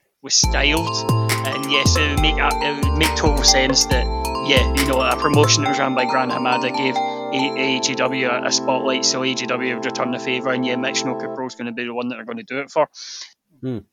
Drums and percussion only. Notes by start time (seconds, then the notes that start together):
0.44 closed hi-hat
0.77 closed hi-hat
1.09 closed hi-hat
1.30 clap, closed hi-hat
1.38 closed hi-hat
1.45 closed hi-hat
1.63 closed hi-hat
1.86 closed hi-hat
1.96 cross-stick, closed hi-hat
2.17 closed hi-hat
2.51 closed hi-hat
2.83 closed hi-hat
3.04 clap
3.37 closed hi-hat
3.48 closed hi-hat
3.69 cross-stick
3.81 closed hi-hat
3.91 closed hi-hat
4.25 closed hi-hat
4.57 closed hi-hat
4.78 clap, closed hi-hat
4.86 closed hi-hat
4.93 closed hi-hat
5.11 closed hi-hat
5.34 closed hi-hat
5.44 cross-stick, closed hi-hat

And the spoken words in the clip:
was styled, and yes, it would make it would make total sense that yeah, you know, a promotion that was run by Gran Hamada gave a- AJW a, a spotlight, so AJW would return the favor, and yeah, Michinoku Pro is going to be the one that they're going to do it for.